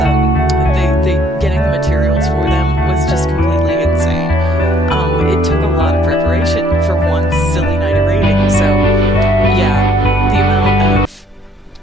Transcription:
Already playing: analog synth pad C#3 A3 E4 F#4, clean electric guitar A3, soft synth lead F#5
0.05 picked electric bass C#2, clean electric guitar F#4
0.35 picked electric bass D2, clean electric guitar A3, soft synth lead F#5
0.65 picked electric bass C#2, clean electric guitar C#4, soft synth lead C#5
0.96 picked electric bass D2
1.41 picked electric bass D2
1.57 clean electric guitar A3, soft synth lead D5
1.87 picked electric bass D2
2.17 picked electric bass D2, clean electric guitar A3
2.21 soft synth lead F#5
2.47 picked electric bass C#2, clean electric guitar F#4
2.77 picked electric bass D2, clean electric guitar A3, soft synth lead F#5
3.08 picked electric bass D2, clean electric guitar C#4, soft synth lead B4
3.38 picked electric bass E2, clean electric guitar E3, analog synth pad E3 B3 D4 G4
3.42 soft synth lead D5
3.69 clean electric guitar E4
3.85 picked electric bass E2
4.00 clean electric guitar D4
4.30 picked electric bass E2, clean electric guitar E4, soft synth lead C#5
4.60 picked electric bass E2, clean electric guitar D4
4.64 soft synth lead B4
4.90 picked electric bass D2, soft synth lead A4, clean electric guitar B4
5.21 picked electric bass E2, clean electric guitar D4
5.50 picked electric bass D2, clean electric guitar E4
5.55 soft synth lead B4
5.80 picked electric bass E2, clean electric guitar E3, analog synth pad E4
5.84 soft synth lead D5
6.11 clean electric guitar E4
6.26 picked electric bass E2
6.42 clean electric guitar D4
6.71 picked electric bass E2, clean electric guitar E4
7.02 picked electric bass E2, clean electric guitar D4
7.06 soft synth lead B4
7.32 picked electric bass D2, clean electric guitar B4
7.62 picked electric bass E2, clean electric guitar D4
7.66 soft synth lead D5
7.93 picked electric bass F#1, clean electric guitar E4
8.22 picked electric bass G1, overdriven electric guitar G3 B3 D4 F#4 B4, clean electric guitar G3 B4, analog synth pad G3 D4 F#4 A4 B4, soft synth lead D5
8.54 picked electric bass G1, clean electric guitar F#4
8.83 picked electric bass G1, overdriven electric guitar B3 D4 F#4, clean electric guitar D4
8.89 overdriven electric guitar B4
9.14 picked electric bass G1, clean electric guitar F#4, soft synth lead E5
9.44 picked electric bass G1, overdriven electric guitar G3 B3 D4 F#4, clean electric guitar B4, soft synth lead F#5
9.48 overdriven electric guitar B4
9.74 picked electric bass G1, clean electric guitar D4
10.05 picked electric bass G1, clean electric guitar B4, soft synth lead F#5
10.34 picked electric bass F#1, clean electric guitar D4, overdriven electric guitar F#4 B4
10.40 overdriven electric guitar D4
10.65 picked electric bass G1, overdriven electric guitar G3 B3 D4 F#4 B4, clean electric guitar G3 B4, soft synth lead F#5
10.95 picked electric bass G1, clean electric guitar F#4

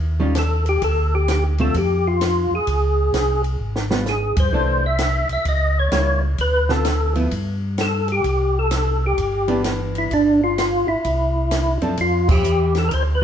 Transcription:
Already playing: tonewheel organ D#2
0.20 hollow-body jazz guitar D#3 G3 C#4 F4
0.35 tonewheel organ A4, snare, hi-hat pedal, ride
0.66 tonewheel organ G4, ride
0.82 tonewheel organ D2 A4, kick, ride
1.15 tonewheel organ G4
1.28 tonewheel organ G4, snare, hi-hat pedal, ride
1.58 hollow-body jazz guitar D3 A3 C4 F4, tonewheel organ A4, ride
1.74 tonewheel organ F2 G4, kick, ride
2.08 tonewheel organ F4
2.21 snare, hi-hat pedal, ride
2.51 tonewheel organ F2
2.55 tonewheel organ G#4
2.67 tonewheel organ C#2, kick, ride
3.13 tonewheel organ C2, snare, hi-hat pedal, ride
3.44 ride
3.59 tonewheel organ G#1
3.76 snare
3.90 hollow-body jazz guitar G3 B3 F4, snare
4.06 tonewheel organ G#4, snare, hi-hat pedal
4.37 tonewheel organ G2 C5, kick, ride
4.52 tonewheel organ C2, hollow-body jazz guitar E3 A3 D4
4.86 tonewheel organ E5
4.98 snare, hi-hat pedal, ride
5.29 tonewheel organ C2 E5, ride
5.45 tonewheel organ C#2 D#5, kick, ride
5.79 tonewheel organ C#5
5.92 tonewheel organ C#2, hollow-body jazz guitar G3 A#3 E4, snare, hi-hat pedal, ride
6.38 tonewheel organ D2 B4, kick, ride
6.69 hollow-body jazz guitar D3 C4 F4 A4, tonewheel organ A4, snare
6.85 snare, hi-hat pedal, ride
7.15 hollow-body jazz guitar F3 B3 E4, ride
7.31 tonewheel organ G2, kick, ride
7.78 tonewheel organ A4, snare, hi-hat pedal, ride
8.08 ride
8.12 tonewheel organ G4
8.24 tonewheel organ C2, kick, ride
8.59 tonewheel organ A4
8.71 snare, hi-hat pedal, ride
9.06 tonewheel organ G4
9.18 tonewheel organ G1, kick, ride
9.48 hollow-body jazz guitar E3 B3 D4, ride
9.64 snare, hi-hat pedal, ride
9.95 tonewheel organ E4, ride
10.11 tonewheel organ G1 D4, kick, ride
10.44 tonewheel organ F4
10.58 tonewheel organ F4, snare, hi-hat pedal, ride
10.88 tonewheel organ G1 E4
11.04 tonewheel organ C2, kick, ride
11.51 snare, hi-hat pedal, ride
11.82 tonewheel organ F#2, hollow-body jazz guitar F3 C4 D4 A4, ride
11.97 tonewheel organ F2 F4, kick, ride
12.29 tonewheel organ G4, kick, crash
12.44 tonewheel organ E2, hi-hat pedal
12.75 tonewheel organ A4, snare, ride
12.89 tonewheel organ D2 A#4, kick, ride
12.94 tonewheel organ C5
13.15 tonewheel organ B4

